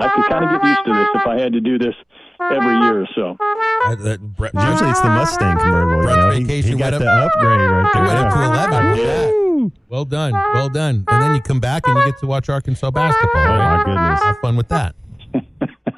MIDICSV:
0, 0, Header, 1, 2, 480
1, 0, Start_track
1, 0, Tempo, 251151
1, 218, Time_signature, 4, 2, 24, 8
1, 28242, End_track
2, 0, Start_track
2, 0, Title_t, "Muted trumpet"
2, 0, Program_c, 0, 59
2, 62, Note_on_c, 0, 67, 90
2, 253, Note_on_c, 0, 68, 84
2, 282, Note_off_c, 0, 67, 0
2, 526, Note_off_c, 0, 68, 0
2, 558, Note_on_c, 0, 60, 57
2, 756, Note_on_c, 0, 65, 73
2, 785, Note_off_c, 0, 60, 0
2, 1040, Note_on_c, 0, 67, 93
2, 1069, Note_off_c, 0, 65, 0
2, 1495, Note_off_c, 0, 67, 0
2, 1712, Note_on_c, 0, 68, 69
2, 2134, Note_off_c, 0, 68, 0
2, 2196, Note_on_c, 0, 67, 75
2, 2353, Note_off_c, 0, 67, 0
2, 4595, Note_on_c, 0, 65, 58
2, 4840, Note_off_c, 0, 65, 0
2, 4877, Note_on_c, 0, 67, 62
2, 5303, Note_off_c, 0, 67, 0
2, 5367, Note_on_c, 0, 68, 78
2, 5518, Note_off_c, 0, 68, 0
2, 6504, Note_on_c, 0, 68, 65
2, 6756, Note_off_c, 0, 68, 0
2, 6782, Note_on_c, 0, 69, 77
2, 7216, Note_off_c, 0, 69, 0
2, 7264, Note_on_c, 0, 71, 79
2, 7369, Note_off_c, 0, 71, 0
2, 8722, Note_on_c, 0, 62, 76
2, 8918, Note_on_c, 0, 63, 65
2, 8947, Note_off_c, 0, 62, 0
2, 9225, Note_on_c, 0, 64, 75
2, 9254, Note_off_c, 0, 63, 0
2, 9402, Note_on_c, 0, 66, 72
2, 9431, Note_off_c, 0, 64, 0
2, 9687, Note_on_c, 0, 63, 76
2, 9715, Note_off_c, 0, 66, 0
2, 9876, Note_on_c, 0, 64, 67
2, 9904, Note_off_c, 0, 63, 0
2, 10142, Note_off_c, 0, 64, 0
2, 10159, Note_on_c, 0, 65, 56
2, 10354, Note_on_c, 0, 67, 69
2, 10383, Note_off_c, 0, 65, 0
2, 10610, Note_off_c, 0, 67, 0
2, 10622, Note_on_c, 0, 69, 77
2, 10845, Note_on_c, 0, 70, 62
2, 10873, Note_off_c, 0, 69, 0
2, 11104, Note_on_c, 0, 71, 69
2, 11133, Note_off_c, 0, 70, 0
2, 11318, Note_on_c, 0, 72, 66
2, 11346, Note_off_c, 0, 71, 0
2, 11583, Note_off_c, 0, 72, 0
2, 11611, Note_on_c, 0, 75, 82
2, 12033, Note_off_c, 0, 75, 0
2, 13520, Note_on_c, 0, 77, 90
2, 13727, Note_on_c, 0, 76, 74
2, 13756, Note_off_c, 0, 77, 0
2, 13996, Note_on_c, 0, 75, 82
2, 14024, Note_off_c, 0, 76, 0
2, 14199, Note_on_c, 0, 73, 76
2, 14227, Note_off_c, 0, 75, 0
2, 14463, Note_off_c, 0, 73, 0
2, 14477, Note_on_c, 0, 72, 77
2, 14675, Note_on_c, 0, 70, 65
2, 14704, Note_off_c, 0, 72, 0
2, 14942, Note_off_c, 0, 70, 0
2, 14982, Note_on_c, 0, 68, 79
2, 15164, Note_on_c, 0, 66, 68
2, 15193, Note_off_c, 0, 68, 0
2, 15426, Note_off_c, 0, 66, 0
2, 15454, Note_on_c, 0, 65, 71
2, 15653, Note_on_c, 0, 67, 80
2, 15682, Note_off_c, 0, 65, 0
2, 15920, Note_on_c, 0, 58, 57
2, 15949, Note_off_c, 0, 67, 0
2, 16114, Note_on_c, 0, 63, 72
2, 16143, Note_off_c, 0, 58, 0
2, 16373, Note_off_c, 0, 63, 0
2, 16385, Note_on_c, 0, 67, 76
2, 16583, Note_on_c, 0, 69, 67
2, 16612, Note_off_c, 0, 67, 0
2, 17045, Note_off_c, 0, 69, 0
2, 19747, Note_on_c, 0, 67, 73
2, 19960, Note_on_c, 0, 68, 66
2, 19989, Note_off_c, 0, 67, 0
2, 20225, Note_off_c, 0, 68, 0
2, 21170, Note_on_c, 0, 68, 81
2, 21396, Note_on_c, 0, 69, 72
2, 21425, Note_off_c, 0, 68, 0
2, 21663, Note_off_c, 0, 69, 0
2, 22636, Note_on_c, 0, 71, 86
2, 22795, Note_off_c, 0, 71, 0
2, 22846, Note_on_c, 0, 73, 81
2, 23003, Note_off_c, 0, 73, 0
2, 24757, Note_on_c, 0, 71, 74
2, 25004, Note_off_c, 0, 71, 0
2, 25018, Note_on_c, 0, 69, 88
2, 25239, Note_on_c, 0, 70, 80
2, 25268, Note_off_c, 0, 69, 0
2, 25515, Note_on_c, 0, 72, 94
2, 25544, Note_off_c, 0, 70, 0
2, 25714, Note_on_c, 0, 69, 73
2, 25743, Note_off_c, 0, 72, 0
2, 25967, Note_off_c, 0, 69, 0
2, 25978, Note_on_c, 0, 67, 84
2, 26193, Note_on_c, 0, 68, 79
2, 26222, Note_off_c, 0, 67, 0
2, 26454, Note_off_c, 0, 68, 0
2, 26466, Note_on_c, 0, 60, 50
2, 26671, Note_on_c, 0, 64, 72
2, 26700, Note_off_c, 0, 60, 0
2, 26946, Note_on_c, 0, 67, 81
2, 26974, Note_off_c, 0, 64, 0
2, 27120, Note_off_c, 0, 67, 0
2, 27159, Note_on_c, 0, 68, 78
2, 27317, Note_off_c, 0, 68, 0
2, 28132, Note_on_c, 0, 68, 70
2, 28242, Note_off_c, 0, 68, 0
2, 28242, End_track
0, 0, End_of_file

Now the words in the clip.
I could kind of get used to this if I had to do this every year or so. Uh, that, Brett, Usually it's the Mustang convertible. Brett's you know, he, vacation he got went the upgrade right there. there. went yeah. up to 11. I Look at get that. it. Well done. Well done. And then you come back and you get to watch Arkansas basketball. Oh right? my goodness! Have fun with that.